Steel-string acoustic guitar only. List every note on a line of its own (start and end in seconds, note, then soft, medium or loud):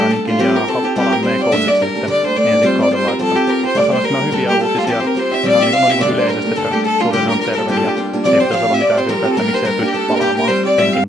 0.00 0.10 A3 soft
0.00 0.10 D4 medium
0.10 0.26 G3 medium
0.10 0.26 A3 medium
0.10 0.26 A#3 medium
0.10 0.26 D4 medium
0.27 0.39 G3 soft
0.27 0.39 A3 soft
0.27 0.39 A#3 soft
0.27 0.39 D4 medium
0.39 0.55 F3 medium
0.39 0.55 G3 medium
0.39 0.55 C4 medium
0.39 0.54 F4 medium
0.39 0.53 G4 medium
0.55 0.66 C4 soft
0.55 0.67 F4 soft
0.55 0.67 G4 soft
0.66 0.82 G3 soft
0.66 0.83 C4 medium
0.66 0.82 F4 medium
0.66 0.81 G4 medium
0.83 0.95 C4 soft
0.83 0.95 F4 medium
0.83 0.95 G4 medium
0.96 1.11 F3 medium
0.96 1.11 G3 medium
0.96 1.11 C4 medium
0.96 1.10 F4 medium
0.96 1.09 G4 medium
1.10 1.23 C4 soft
1.10 1.23 F4 soft
1.10 1.23 G4 medium
1.23 1.39 G3 medium
1.23 1.39 C4 medium
1.23 1.38 F4 medium
1.23 1.37 G4 medium
1.38 1.52 C4 soft
1.38 1.51 F4 medium
1.38 1.51 G4 medium
1.51 1.67 G2 medium
1.51 1.67 D3 medium
1.51 1.67 G3 medium
1.51 1.66 A3 medium
1.51 1.67 A#3 medium
1.51 1.65 D4 medium
1.67 1.79 G3 soft
1.67 1.79 A3 soft
1.67 1.78 A#3 soft
1.67 1.79 D4 soft
1.79 1.95 G3 medium
1.79 1.95 A3 medium
1.79 1.95 A#3 medium
1.79 1.94 D4 medium
1.95 2.07 G3 soft
1.95 2.07 A3 soft
1.95 2.07 A#3 soft
1.95 2.07 D4 medium
2.07 2.23 G2 medium
2.07 2.23 D3 medium
2.07 2.23 G3 medium
2.07 2.22 A3 medium
2.07 2.23 A#3 medium
2.07 2.22 D4 medium
2.23 2.35 G3 soft
2.23 2.35 A3 soft
2.23 2.34 A#3 soft
2.23 2.35 D4 soft
2.35 2.51 G3 medium
2.35 2.50 A3 medium
2.35 2.51 A#3 soft
2.35 2.50 D4 medium
2.51 2.62 G3 soft
2.51 2.63 A3 soft
2.51 2.63 A#3 soft
2.51 2.63 D4 medium
2.62 2.79 F3 medium
2.62 2.79 G3 medium
2.62 2.79 C4 medium
2.62 2.78 F4 medium
2.62 2.77 G4 medium
2.78 2.90 C4 soft
2.78 2.91 F4 soft
2.78 2.91 G4 soft
2.90 3.07 G3 soft
2.90 3.07 C4 medium
2.90 3.07 F4 medium
2.90 3.05 G4 medium
3.06 3.18 C4 soft
3.06 3.19 F4 soft
3.06 3.19 G4 soft
3.19 3.35 F3 medium
3.19 3.35 G3 medium
3.19 3.35 C4 medium
3.19 3.34 F4 medium
3.19 3.34 G4 medium
3.35 3.46 C4 soft
3.35 3.47 F4 soft
3.35 3.47 G4 medium
3.47 3.63 G3 soft
3.47 3.63 C4 medium
3.47 3.62 F4 medium
3.47 3.61 G4 medium
3.62 3.75 C4 soft
3.62 3.75 F4 soft
3.62 3.75 G4 medium
3.75 3.91 G2 medium
3.75 3.91 D3 medium
3.75 3.91 G3 medium
3.75 3.91 A3 medium
3.75 3.91 A#3 medium
3.75 3.90 G4 medium
3.91 4.03 G3 soft
3.91 4.04 A3 soft
3.91 4.02 A#3 soft
3.91 4.04 G4 soft
4.04 4.19 G3 medium
4.04 4.18 A3 medium
4.04 4.19 A#3 medium
4.04 4.17 G4 medium
4.18 4.31 G3 soft
4.18 4.31 A3 soft
4.18 4.31 A#3 soft
4.18 4.31 G4 medium
4.31 4.47 G2 medium
4.31 4.47 D3 medium
4.31 4.47 G3 medium
4.31 4.46 A3 medium
4.31 4.48 A#3 medium
4.31 4.45 G4 medium
4.46 4.58 G3 soft
4.46 4.60 A3 soft
4.46 4.58 A#3 soft
4.46 4.59 G4 soft
4.59 4.75 G3 medium
4.59 4.74 A3 medium
4.59 4.75 A#3 medium
4.59 4.74 G4 medium
4.75 4.86 G3 soft
4.75 4.88 A3 soft
4.75 4.87 A#3 soft
4.75 4.87 G4 soft
4.87 5.03 F3 medium
4.87 5.03 G3 medium
4.87 5.03 C4 medium
4.87 5.03 F4 medium
4.87 5.02 G4 medium
5.03 5.15 C4 soft
5.03 5.16 F4 soft
5.03 5.16 G4 medium
5.15 5.31 G3 medium
5.15 5.32 C4 medium
5.15 5.32 F4 medium
5.15 5.30 G4 medium
5.31 5.43 C4 soft
5.31 5.43 F4 soft
5.31 5.44 G4 medium
5.43 5.60 F3 medium
5.43 5.60 G3 medium
5.43 5.60 C4 medium
5.43 5.59 F4 medium
5.43 5.58 G4 medium
5.59 5.71 C4 soft
5.59 5.72 F4 soft
5.59 5.72 G4 medium
5.72 5.88 G3 medium
5.72 5.88 C4 medium
5.72 5.87 F4 medium
5.72 5.87 G4 medium
5.88 6.01 C4 soft
5.88 6.01 F4 soft
5.88 6.00 G4 soft
6.00 6.16 G2 medium
6.00 6.16 D3 medium
6.00 6.17 G3 medium
6.00 6.16 A3 medium
6.00 6.16 A#3 medium
6.00 6.15 D4 medium
6.17 6.28 G3 soft
6.17 6.29 A3 soft
6.17 6.27 A#3 soft
6.17 6.29 D4 soft
6.29 6.45 G3 medium
6.29 6.44 A3 medium
6.29 6.44 A#3 medium
6.29 6.43 D4 medium
6.44 6.55 G3 soft
6.44 6.56 A3 medium
6.44 6.55 A#3 soft
6.44 6.56 D4 soft
6.55 6.72 G2 medium
6.55 6.72 D3 medium
6.55 6.72 G3 medium
6.55 6.72 A3 medium
6.55 6.72 A#3 medium
6.55 6.71 D4 medium
6.72 6.84 G3 soft
6.72 6.84 A3 medium
6.72 6.83 A#3 soft
6.72 6.84 D4 medium
6.84 7.00 G3 medium
6.84 6.99 A3 medium
6.84 7.00 A#3 medium
6.84 6.98 D4 medium
6.99 7.12 G3 soft
6.99 7.13 A3 soft
6.99 7.12 A#3 soft
6.99 7.12 D4 soft
7.13 7.29 G2 medium
7.13 7.29 D3 medium
7.13 7.29 G3 medium
7.13 7.29 A#3 medium
7.13 7.28 D4 medium
7.13 7.29 F4 medium
7.29 7.41 G3 soft
7.29 7.40 A#3 soft
7.29 7.41 D4 soft
7.29 7.41 F4 soft
7.41 7.57 G3 medium
7.41 7.57 A#3 medium
7.41 7.56 D4 medium
7.41 7.56 F4 medium
7.57 7.68 G3 soft
7.57 7.68 A#3 soft
7.57 7.69 D4 soft
7.57 7.68 F4 soft
7.68 7.84 G2 medium
7.68 7.84 D3 medium
7.68 7.84 G3 medium
7.68 7.85 A#3 medium
7.68 7.83 D4 medium
7.68 7.84 F4 medium
7.84 7.96 G3 soft
7.84 7.95 A#3 soft
7.84 7.97 D4 medium
7.84 7.97 F4 medium
7.97 8.13 G3 medium
7.97 8.12 A#3 medium
7.97 8.12 D4 medium
7.97 8.12 F4 medium
8.13 8.24 G3 soft
8.13 8.25 A#3 soft
8.13 8.25 D4 medium
8.13 8.25 F4 medium
8.25 8.41 F3 medium
8.25 8.41 G3 medium
8.25 8.41 C4 medium
8.25 8.40 F4 medium
8.25 8.39 G4 medium
8.41 8.52 C4 soft
8.41 8.53 F4 soft
8.41 8.53 G4 medium
8.53 8.69 F3 medium
8.53 8.69 G3 medium
8.53 8.69 C4 medium
8.53 8.69 F4 medium
8.53 8.68 G4 medium
8.69 8.80 C4 soft
8.69 8.81 F4 soft
8.69 8.81 G4 medium
8.81 8.97 G3 soft
8.81 8.97 C4 soft
8.81 8.97 F4 medium
8.81 8.96 G4 soft
8.97 9.08 C4 soft
8.97 9.08 F4 medium
8.97 9.09 G4 medium
9.09 9.25 F3 medium
9.09 9.25 G3 medium
9.09 9.24 C4 medium
9.09 9.24 F4 medium
9.09 9.22 G4 medium
9.24 9.37 C4 soft
9.24 9.37 F4 soft
9.24 9.37 G4 medium
9.37 9.53 G3 medium
9.37 9.53 A#3 medium
9.37 9.52 D4 medium
9.37 9.51 G4 medium
9.52 9.64 A#3 soft
9.52 9.64 D4 soft
9.52 9.65 G4 soft
9.65 9.81 G3 medium
9.65 9.81 A#3 medium
9.65 9.80 D4 medium
9.65 9.79 G4 medium
9.80 9.93 A#3 soft
9.80 9.94 D4 soft
9.80 9.93 G4 soft
9.94 10.09 G3 medium
9.94 10.10 A#3 medium
9.94 10.08 D4 medium
9.94 10.07 G4 medium
10.08 10.20 A#3 soft
10.08 10.20 D4 soft
10.08 10.21 G4 medium
10.21 10.37 G3 medium
10.21 10.37 A#3 medium
10.21 10.37 D4 medium
10.21 10.36 G4 medium
10.37 10.48 A#3 soft
10.37 10.49 D4 soft
10.37 10.49 G4 medium
10.49 10.65 F3 medium
10.49 10.65 G3 medium
10.49 10.65 C4 medium
10.49 10.64 G4 medium
10.65 10.77 G3 soft
10.65 10.78 C4 soft
10.65 10.77 G4 soft
10.78 10.93 F3 medium
10.78 10.94 G3 medium
10.78 10.93 C4 medium
10.78 10.92 G4 medium
10.93 11.04 G3 soft
10.93 11.04 C4 medium
10.93 11.04 G4 medium